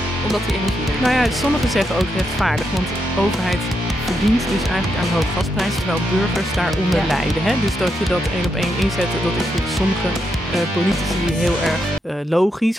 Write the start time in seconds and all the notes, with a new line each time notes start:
Already playing: F1 F2 C3 F3
0.30 A1 A2 E3 A3, snare, crash
0.49 A#1 A#2 F3 A#3, kick
0.68 kick, crash
0.87 D1 D2 A2 D3, kick
1.05 snare, crash
1.25 E1 E2 B2 E3, kick
1.44 crash
1.63 G1 G2 D3 G3, kick
1.81 A#1 A#2 F3 A#3, snare, crash
2.01 A1 A2 E3 A3, kick
2.19 D1 D2 A2 D3, kick, crash
2.39 D1 D2 A2, kick
2.57 G1 G2 D3 G3, snare, crash
2.76 F1 F2 C3 F3, kick
2.95 crash
3.33 A1 A2 E3 A3, snare, crash
3.52 A#1 A#2 F3 A#3, kick
3.71 kick, crash
3.89 D1 D2 A2 D3, kick
4.07 snare, crash
4.27 E1 E2 B2 E3, kick
4.47 snare
4.65 G1 G2 D3 G3, kick
4.83 A#1 A#2 F3 A#3, mid tom
5.02 A1 A2 E3 A3, snare
5.21 G1 G2 D3 G3, kick, crash
5.40 G1 G2 D3, kick
5.58 C2 C3 G3 C4, snare, crash
5.78 A#1 A#2 F3 A#3, kick
5.97 crash
6.34 D2 D3 A3 D4, snare, crash
6.54 D#2 D#3 A#3 D#4, kick
6.73 kick, crash
6.92 G1 G2 D3 G3, kick
7.10 snare, crash
7.30 A1 A2 E3 A3, kick
7.49 crash
7.68 C2 C3 G3 C4, kick
7.87 D#2 D#3 A#3 D#4, snare, crash
8.05 D2 D3 A3 D4, kick
8.25 G1 G2 D3 G3, kick, crash
8.43 G1 G2 D3, kick
8.62 C2 C3 G3 C4, snare, crash
8.80 A#1 A#2 F3 A#3, kick
9.01 crash
9.38 D2 D3 A3 D4, snare, crash
9.58 D#2 D#3 A#3 D#4, kick
9.77 A1 A2 E3 A3, kick, crash
10.15 G1 G2 D3 G3, snare, crash
10.34 F1 F2 C3 F3, kick
10.52 G2 G3 D4 G4, snare
10.89 G1 G2 D3 G3, snare
11.10 snare
11.27 D1 D2 A2 D5, kick, crash
11.47 D1 D2 A2 D3, kick
11.66 G1 G2 D3 G3 C5, snare, crash
11.84 D5